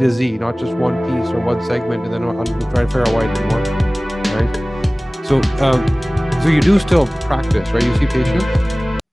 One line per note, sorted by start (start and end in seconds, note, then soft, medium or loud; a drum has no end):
0.08 2.44 F2 medium
0.08 2.44 F3 medium
0.08 2.44 E4 medium
0.08 2.44 A4 medium
2.46 3.90 G1 loud
2.46 4.81 G3 medium
2.46 4.81 D4 medium
2.46 7.17 F#4 medium
2.46 4.81 B4 medium
2.46 closed hi-hat medium
2.61 closed hi-hat soft
2.76 kick loud
2.76 closed hi-hat medium
2.91 closed hi-hat medium
3.05 snare loud
3.05 closed hi-hat medium
3.20 closed hi-hat soft
3.35 cross-stick medium
3.35 closed hi-hat medium
3.50 closed hi-hat medium
3.50 mid tom medium
3.65 closed hi-hat medium
3.80 kick loud
3.80 closed hi-hat soft
3.95 4.50 D1 loud
3.95 closed hi-hat medium
4.09 closed hi-hat medium
4.24 cross-stick medium
4.24 snare loud
4.24 closed hi-hat medium
4.39 kick loud
4.39 cross-stick medium
4.54 5.09 E1 medium
4.54 cross-stick medium
4.54 closed hi-hat medium
4.84 7.19 E3 medium
4.84 9.00 E4 medium
4.84 7.19 G4 medium
4.84 kick loud
4.84 closed hi-hat medium
4.99 closed hi-hat soft
5.13 closed hi-hat medium
5.28 7.17 F#1 medium
5.28 closed hi-hat medium
5.43 kick loud
5.43 snare loud
5.43 closed hi-hat medium
5.58 closed hi-hat soft
5.73 closed hi-hat medium
5.73 mid tom medium
5.88 kick loud
5.88 closed hi-hat medium
5.88 mid tom medium
6.03 closed hi-hat medium
6.17 closed hi-hat soft
6.32 cross-stick medium
6.32 closed hi-hat medium
6.32 mid tom medium
6.47 closed hi-hat medium
6.62 kick loud
6.62 snare loud
6.62 closed hi-hat medium
6.77 cross-stick medium
6.92 kick loud
6.92 cross-stick medium
6.92 closed hi-hat medium
6.97 closed hi-hat medium
7.01 closed hi-hat medium
7.06 closed hi-hat medium
7.11 closed hi-hat soft
7.16 closed hi-hat soft
7.21 8.65 A1 loud
7.21 9.00 A3 medium
7.21 9.00 B4 medium
7.21 9.00 C5 medium
7.21 closed hi-hat medium
7.44 closed hi-hat soft
7.51 kick loud
7.51 closed hi-hat medium
7.66 closed hi-hat medium
7.81 snare loud
7.81 closed hi-hat medium
7.96 kick loud
7.96 closed hi-hat soft
8.10 cross-stick medium
8.10 closed hi-hat medium
8.25 closed hi-hat medium
8.25 mid tom medium
8.40 closed hi-hat medium
8.55 kick loud
8.55 closed hi-hat soft
8.60 closed hi-hat soft
8.65 closed hi-hat soft
8.70 9.00 G1 loud
8.70 closed hi-hat medium
8.80 closed hi-hat soft